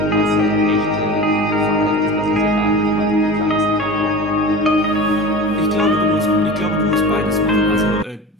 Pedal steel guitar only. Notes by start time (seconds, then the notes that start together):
0.12 G#4
0.39 G4
1.23 G#4
1.52 A#4
2.36 G#4
3.51 D#5
3.80 C#5
4.66 D#5
4.84 D#5
4.96 C#5
5.80 D#5
6.60 C#5
6.93 C#5
7.49 C5